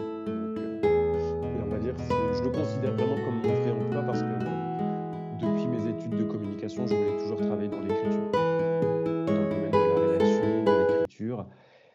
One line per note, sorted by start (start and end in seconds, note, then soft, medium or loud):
0.00 0.44 E4 soft
0.00 0.15 A4 soft
0.26 0.73 A3 soft
0.56 0.85 E4 soft
0.83 2.53 E2 soft
0.83 2.09 G#4 medium
1.14 1.60 B3 soft
1.42 1.88 B2 soft
1.71 2.16 B3 soft
1.98 2.45 B2 soft
2.10 2.52 B4 medium
2.28 2.57 B3 soft
2.54 3.46 A2 soft
2.54 2.97 C#5 medium
2.86 3.15 A3 soft
2.98 3.43 A4 medium
3.16 3.45 A3 soft
3.16 3.45 F#4 soft
3.44 3.91 G#4 medium
3.48 4.42 B2 medium
3.80 4.11 A3 soft
3.92 4.39 F#4 medium
4.12 4.42 A3 soft
4.12 4.42 D#4 soft
4.40 5.39 F#4 medium
4.46 6.39 E3 soft
4.79 5.32 G#3 soft
5.13 5.66 E4 soft
5.43 5.98 G#3 soft
5.43 6.85 E4 soft
5.79 6.30 E4 soft
6.11 6.62 G#3 soft
6.44 6.94 E4 soft
6.77 7.27 G#3 soft
6.91 7.84 G#4 medium
7.08 7.59 E4 soft
7.39 7.91 G#3 soft
7.72 8.24 E4 soft
7.89 8.33 A4 soft
8.05 8.36 G#3 soft
8.33 10.18 E3 medium
8.33 9.23 B4 medium
8.59 8.82 E4 soft
8.82 9.19 G#4 soft
9.06 9.42 E4 soft
9.27 9.65 G#3 medium
9.27 9.71 C#5 medium
9.51 9.74 E4 soft
9.73 10.12 G#4 soft
9.73 10.17 B4 medium
9.97 10.34 E4 medium
10.20 10.58 G#3 medium
10.20 10.63 A4 medium
10.43 10.80 E4 medium
10.66 11.03 G#4 medium
10.66 11.05 B4 medium
10.89 11.05 E4 medium